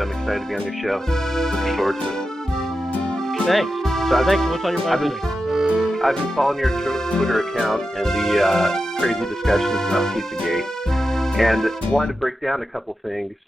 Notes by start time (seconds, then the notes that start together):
Already playing: C2 E4 C5
0.12 G3 A3 C4 E4, closed hi-hat
0.54 G3 D4
0.58 A3 C4 E4, snare, closed hi-hat
0.86 B4
1.00 C5
1.07 C2 D4 E4 B4, kick, closed hi-hat
1.52 G3 B3 C4 E4 G4, closed hi-hat
1.78 C5
2.00 G3 B3 C4 E4 G4 B4, snare, closed hi-hat
2.25 A4
2.45 F2 C4 G4, kick, closed hi-hat
2.49 C4
2.70 E4
2.92 G3 A3 C4 F4 G4, closed hi-hat
3.16 G4
3.36 G3 A3 F4 A4
3.40 C4 G4, snare, closed hi-hat
3.60 G4
3.83 C2 E4 G4, kick, closed hi-hat
4.30 G3 A#3 C4 E4 G4, closed hi-hat
4.50 A4
4.75 G3 A#3 C4 E4 G4, snare, closed hi-hat
5.22 F2 A3 F4 A4, kick, closed hi-hat
5.46 D4
5.68 F3 A3 C4 E4 F4 A4, closed hi-hat
5.92 F4
6.13 F3 A3 C4 G4, snare, closed hi-hat
6.17 F4 A4
6.39 C5
6.62 D2 F4 G4 C5, kick, closed hi-hat
7.11 F3 A3 C4 D4 F4, closed hi-hat
7.34 E5
7.56 F3 A3 C4 D4 F4 D5, snare, closed hi-hat
7.81 F5
8.03 F2 F4 C5 F5, kick, closed hi-hat
8.52 F3 G3 C4 F4 G4, closed hi-hat
8.74 G5
8.96 F3 G3 C4 F4 G4 F5, snare, closed hi-hat
9.20 B4
9.43 G2 D4 F4 B4, kick, closed hi-hat
9.90 G3 B3 D4 F4 G4, closed hi-hat
10.15 C5
10.38 G3 B3 D4 F4 G4 B4, snare, closed hi-hat
10.86 C2 C4 E4 C5, kick, closed hi-hat
11.32 G3 A3 C4 E4 G4, closed hi-hat
11.81 G1 G3 A3 C4 E4 G4, snare, closed hi-hat
12.06 A1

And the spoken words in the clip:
I'm excited to be on your show. Looking forward to it. Thanks. So I've, Thanks. What's on your mind I've been, today? I've been following your tw- Twitter account and the uh, crazy discussions about Pizzagate, and I wanted to break down a couple things.